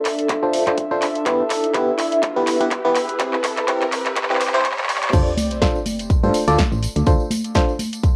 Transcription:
0.00 2.04 D4 medium
0.00 2.04 A4 medium
0.00 3.98 E5 medium
0.00 riser medium
0.05 clap medium
0.05 open hi-hat medium
0.19 closed hi-hat medium
0.29 kick loud
0.29 clap medium
0.29 closed hi-hat medium
0.43 0.64 D4 medium
0.43 0.64 F4 medium
0.43 0.64 A4 medium
0.43 0.64 C5 medium
0.53 open hi-hat loud
0.67 0.81 D4 medium
0.67 0.81 F4 medium
0.67 0.81 A4 medium
0.67 0.81 C5 medium
0.67 clap medium
0.67 closed hi-hat soft
0.78 kick loud
0.78 closed hi-hat medium
0.91 1.05 D4 medium
0.91 1.05 F4 medium
0.91 1.05 A4 medium
0.91 1.05 C5 medium
1.02 clap medium
1.02 open hi-hat medium
1.15 closed hi-hat medium
1.26 1.42 B3 medium
1.26 1.42 E4 medium
1.26 3.87 E4 medium
1.26 1.42 G4 medium
1.26 1.42 B4 medium
1.26 kick loud
1.26 clap medium
1.26 closed hi-hat medium
1.50 clap medium
1.50 open hi-hat loud
1.64 closed hi-hat medium
1.74 1.91 B3 medium
1.74 1.91 E4 medium
1.74 1.91 G4 medium
1.74 1.91 B4 medium
1.74 kick loud
1.74 clap medium
1.74 closed hi-hat medium
1.98 3.98 B4 medium
1.98 clap medium
1.98 open hi-hat medium
2.12 closed hi-hat medium
2.23 kick loud
2.23 clap medium
2.23 closed hi-hat medium
2.36 2.57 B3 medium
2.36 2.57 E4 medium
2.36 2.57 G4 medium
2.36 2.57 B4 medium
2.47 clap medium
2.47 open hi-hat loud
2.61 2.75 B3 medium
2.61 2.75 E4 medium
2.61 2.75 G4 medium
2.61 2.75 B4 medium
2.61 closed hi-hat soft
2.71 kick loud
2.71 clap medium
2.71 closed hi-hat medium
2.85 2.99 B3 medium
2.85 2.99 E4 medium
2.85 2.99 G4 medium
2.85 2.99 B4 medium
2.95 clap medium
2.95 open hi-hat loud
3.09 closed hi-hat medium
3.20 3.36 C4 medium
3.20 5.13 C4 medium
3.20 3.36 E4 medium
3.20 3.36 G4 medium
3.20 3.36 B4 medium
3.20 kick loud
3.20 clap medium
3.20 closed hi-hat medium
3.33 clap medium
3.44 5.13 G4 medium
3.44 clap loud
3.44 open hi-hat loud
3.57 clap medium
3.57 closed hi-hat medium
3.68 3.84 C4 medium
3.68 3.84 E4 medium
3.68 3.84 G4 medium
3.68 3.84 B4 medium
3.68 kick loud
3.68 clap loud
3.68 closed hi-hat medium
3.82 clap medium
3.82 closed hi-hat soft
3.92 clap loud
3.92 open hi-hat medium
4.06 5.13 D5 medium
4.06 clap medium
4.06 closed hi-hat medium
4.16 kick loud
4.16 clap loud
4.16 closed hi-hat medium
4.23 clap medium
4.30 4.51 C4 medium
4.30 4.51 E4 medium
4.30 4.51 G4 medium
4.30 4.51 B4 medium
4.30 clap medium
4.35 clap medium
4.41 clap loud
4.41 open hi-hat loud
4.47 clap medium
4.54 4.68 C4 loud
4.54 4.68 E4 medium
4.54 4.68 G4 medium
4.54 4.68 C5 loud
4.54 clap medium
4.54 closed hi-hat soft
4.60 clap medium
4.65 kick loud
4.65 clap loud
4.65 closed hi-hat medium
4.72 clap medium
4.78 clap medium
4.78 closed hi-hat soft
4.84 clap loud
4.89 clap loud
4.89 open hi-hat medium
4.96 clap loud
5.03 clap loud
5.03 closed hi-hat soft
5.08 clap loud
5.13 5.22 D2 loud
5.13 5.29 D4 medium
5.13 5.29 F4 medium
5.13 5.29 A4 medium
5.13 5.29 C5 medium
5.13 kick loud
5.13 closed hi-hat medium
5.13 crash loud
5.13 tambourine soft
5.13 sub drop medium
5.26 tambourine soft
5.37 open hi-hat loud
5.37 tambourine medium
5.37 high conga loud
5.50 closed hi-hat medium
5.50 tambourine soft
5.62 5.78 D4 medium
5.62 5.78 F4 medium
5.62 5.78 A4 medium
5.62 5.78 C5 medium
5.62 kick loud
5.62 snare loud
5.62 closed hi-hat medium
5.62 tambourine soft
5.75 tambourine soft
5.86 open hi-hat medium
5.86 tambourine medium
5.86 high conga medium
5.99 closed hi-hat medium
5.99 tambourine soft
6.10 kick loud
6.10 closed hi-hat medium
6.10 tambourine soft
6.23 6.31 G2 medium
6.23 6.44 D4 medium
6.23 6.44 F4 medium
6.23 6.44 A4 medium
6.23 6.44 C5 medium
6.23 tambourine soft
6.23 high conga medium
6.34 open hi-hat loud
6.34 tambourine medium
6.48 6.63 D2 medium
6.48 6.62 D4 medium
6.48 6.62 F4 medium
6.48 6.62 A4 medium
6.48 6.62 D5 loud
6.48 closed hi-hat medium
6.48 tambourine soft
6.58 kick loud
6.58 snare loud
6.58 closed hi-hat medium
6.58 tambourine medium
6.58 high conga medium
6.72 6.87 A1 medium
6.72 tambourine soft
6.83 open hi-hat medium
6.83 tambourine medium
6.96 7.03 D2 medium
6.96 closed hi-hat medium
6.96 tambourine soft
6.96 high conga medium
7.06 7.16 D2 loud
7.06 7.23 D4 medium
7.06 7.23 F4 medium
7.06 7.23 A4 medium
7.06 7.23 C5 medium
7.06 kick loud
7.06 closed hi-hat medium
7.06 tambourine medium
7.20 tambourine soft
7.30 open hi-hat loud
7.30 tambourine loud
7.30 high conga loud
7.44 closed hi-hat medium
7.44 tambourine soft
7.55 7.71 D4 medium
7.55 7.71 F4 medium
7.55 7.71 A4 medium
7.55 7.71 C5 medium
7.55 kick loud
7.55 snare loud
7.55 closed hi-hat medium
7.55 tambourine medium
7.69 tambourine soft
7.79 open hi-hat loud
7.79 tambourine loud
7.79 high conga medium
7.93 closed hi-hat medium
7.93 tambourine soft
8.03 kick loud
8.03 closed hi-hat medium
8.03 tambourine medium

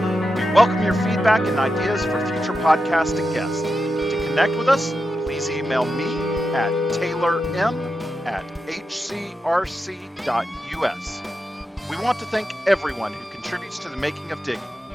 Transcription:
0.00 0.78 G#2 medium
0.00 2.30 F#3 medium
0.00 1.16 F#3 medium
0.00 0.21 B3 medium
0.00 5.37 D#4 medium
0.00 5.37 G#4 medium
0.00 5.37 B4 medium
0.22 0.60 B3 medium
0.41 1.94 D#4 medium
0.60 0.98 B3 medium
0.79 2.41 G#2 medium
0.98 1.36 B3 medium
1.18 1.55 F#3 medium
1.37 1.75 B3 medium
1.56 2.41 F#3 medium
1.75 2.14 B3 medium
1.95 2.91 D#4 medium
2.14 2.91 B3 medium
2.34 5.38 E3 medium
5.42 9.25 E3 medium
5.42 9.25 D#4 medium
5.42 9.25 G#4 medium
5.42 9.25 B4 medium

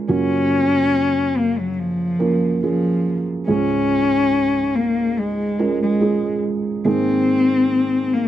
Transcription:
0.00 0.10 G#3 medium
0.00 0.08 C#4 soft
0.00 0.09 F4 soft
0.00 0.11 A#4 medium
0.08 3.44 F#2 soft
0.08 3.44 C#3 soft
0.08 1.69 A#3 soft
0.08 1.69 C#4 soft
0.08 1.39 C#4 medium
0.08 1.69 F4 soft
0.08 1.70 F#4 medium
1.38 1.61 A#3 medium
1.59 1.82 F#3 medium
1.80 2.64 F3 medium
2.19 2.60 A#3 soft
2.19 2.60 C#4 soft
2.19 2.61 F4 soft
2.19 2.60 A#4 medium
2.63 3.24 F3 medium
2.63 3.44 A#3 soft
2.63 3.44 C#4 soft
2.63 3.44 F4 soft
2.63 3.44 G#4 soft
3.47 6.82 C#2 soft
3.47 6.82 G#2 soft
3.47 5.09 G#3 soft
3.47 5.09 C#4 soft
3.47 4.78 C#4 medium
3.47 5.09 F4 soft
3.47 5.09 G#4 medium
4.76 5.20 A#3 medium
5.19 5.81 G#3 medium
5.59 5.99 G#3 medium
5.59 5.99 C#4 soft
5.59 5.99 F4 soft
5.59 5.99 A#4 medium
5.82 6.40 G#3 medium
6.00 6.81 G#3 soft
6.00 6.81 C#4 soft
6.00 6.81 F4 soft
6.00 6.81 G#4 soft
6.85 8.27 G#2 soft
6.85 8.27 D#3 soft
6.85 8.27 A#3 soft
6.85 8.27 C4 soft
6.85 8.15 C4 medium
6.85 8.27 D#4 soft
6.85 8.27 G#4 medium
8.13 8.27 A#3 medium

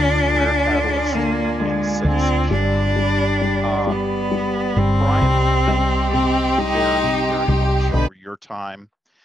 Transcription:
0.00 2.01 D2 medium
0.00 0.22 D3 medium
0.00 1.17 D4 loud
0.00 2.46 F4 medium
0.00 5.18 D5 medium
0.00 2.47 G#5 medium
0.24 0.68 D3 medium
0.69 1.13 D3 medium
1.15 1.58 D3 medium
1.15 1.62 A#3 loud
1.60 2.04 D3 soft
1.60 2.07 G#3 medium
2.04 2.47 D2 medium
2.04 2.49 D3 soft
2.04 2.51 C4 loud
2.50 4.72 G1 medium
2.50 2.94 G3 medium
2.50 3.83 D4 medium
2.50 5.19 G4 medium
2.50 5.19 B5 medium
2.96 3.40 G3 medium
3.41 3.86 G3 medium
3.87 4.30 G3 medium
3.87 4.79 B3 medium
4.31 4.75 G3 medium
4.76 5.19 G1 medium
4.76 5.21 G3 soft
4.76 6.12 C4 loud
5.21 7.44 C2 medium
5.21 6.12 C3 medium
5.21 8.09 G4 medium
5.21 7.89 G4 medium
5.21 7.91 D#5 medium
5.21 7.91 C6 medium
5.67 6.57 G3 medium
6.13 7.02 C3 medium
6.13 6.61 C4 medium
6.58 7.47 G3 medium
6.58 7.49 D#4 loud
7.03 7.91 C3 medium
7.48 7.90 C2 medium
7.48 7.92 G3 soft
7.93 8.09 B1 medium
7.93 8.09 D3 medium
7.93 8.09 B3 medium
7.93 8.09 B4 loud
7.93 8.09 D5 medium
7.93 8.09 B5 medium

